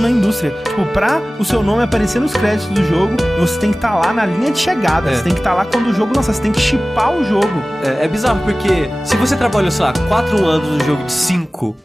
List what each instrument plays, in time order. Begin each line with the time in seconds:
Already playing: fingered electric bass D2, grand piano D3, string section A4 F#5 D6, alto saxophone B4
0.02 grand piano A3
0.23 grand piano D4, closed hi-hat
0.44 grand piano D3
0.65 grand piano A3, alto saxophone A4, cross-stick, closed hi-hat
0.86 grand piano D4
1.07 grand piano D3, closed hi-hat
1.28 grand piano A3
1.49 fingered electric bass D2, grand piano D3, alto saxophone F#4, kick, closed hi-hat
1.71 grand piano A3
1.92 grand piano D4, alto saxophone F#4, kick, closed hi-hat
2.13 grand piano D3
2.34 fingered electric bass F#2, grand piano A3, alto saxophone F#4, cross-stick, closed hi-hat
2.55 grand piano D4
2.76 fingered electric bass D2, grand piano D3, alto saxophone A4, closed hi-hat
2.97 grand piano A3
3.18 fingered electric bass E2, grand piano E3, string section G4 E5, alto saxophone B4, kick, closed hi-hat
3.40 grand piano B3
3.61 grand piano D4, closed hi-hat
3.82 grand piano E3
4.02 grand piano B3, alto saxophone A4, cross-stick, closed hi-hat
4.24 grand piano D4
4.45 grand piano E3, closed hi-hat
4.67 grand piano B3
4.87 fingered electric bass E2, grand piano E3, alto saxophone G4, kick, closed hi-hat
5.09 grand piano B3
5.29 grand piano D4, alto saxophone B4, kick, closed hi-hat
5.52 grand piano E3
5.71 grand piano B3, alto saxophone G4, cross-stick, closed hi-hat
5.94 grand piano D4
6.14 fingered electric bass C#2, grand piano E3, alto saxophone A4, kick, closed hi-hat
6.35 grand piano B3
6.56 fingered electric bass D2, grand piano D3, string section A4 F#5 A5, alto saxophone B4, kick, closed hi-hat
6.78 grand piano A3
6.99 grand piano D4, closed hi-hat
7.20 grand piano D3
7.42 grand piano A3, alto saxophone A4, cross-stick, closed hi-hat
7.63 grand piano D4
7.84 grand piano D3, closed hi-hat
8.05 grand piano A3
8.26 fingered electric bass D2, grand piano D3, alto saxophone F#4, kick, closed hi-hat
8.47 grand piano A3
8.67 grand piano D4, alto saxophone F#4, kick, closed hi-hat
8.90 grand piano D3
9.10 fingered electric bass F#2, grand piano A3, alto saxophone G4, cross-stick, closed hi-hat
9.32 grand piano D4
9.53 fingered electric bass D2, grand piano D3, alto saxophone A4, closed hi-hat
9.74 grand piano A3
9.95 fingered electric bass E2, grand piano E3, string section G3 E5, alto saxophone B4, kick, closed hi-hat
10.17 grand piano B3
10.37 grand piano E3, closed hi-hat
10.59 grand piano B3
10.80 grand piano E3, alto saxophone F#4, cross-stick, closed hi-hat
11.01 grand piano B3
11.22 grand piano E3, closed hi-hat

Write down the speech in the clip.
na indústria. Tipo, pra o seu nome aparecer nos créditos do jogo, você tem que estar lá na linha de chegada, É. você tem que estar lá quando o jogo lançar, você tem que chipar o jogo. É, é bizarro, porque se você trabalhou, sei lá, 4 anos num jogo de 5